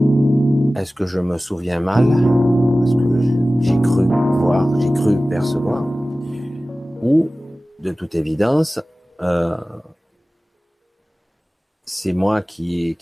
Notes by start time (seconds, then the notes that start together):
Already playing: C#3 G#3 A#3 C4 D#4 F4 G#4
1.95 B2 F#3 A#3 C#4 D#4 F4
2.22 B2 F#3 A#3 C#4 D#4 F4
3.67 B2 F#3 A#3 C#4 D#4 F#4
4.10 C#3 G#3 A#3 C4 D#4 F4
5.39 C#3 G#3 A#3 C4 D#4 F4
5.65 C#3 G#3 A#3 C4 D#4 F4
6.69 C#5
6.96 A#4
7.38 G#4
8.67 D#5
8.83 B4
9.10 A#4
10.12 F4
10.55 G#4
10.81 A#4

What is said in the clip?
Est-ce que je me souviens mal? Parce que j'ai cru voir, j'ai cru percevoir. Ou, de toute évidence, euh, c'est moi qui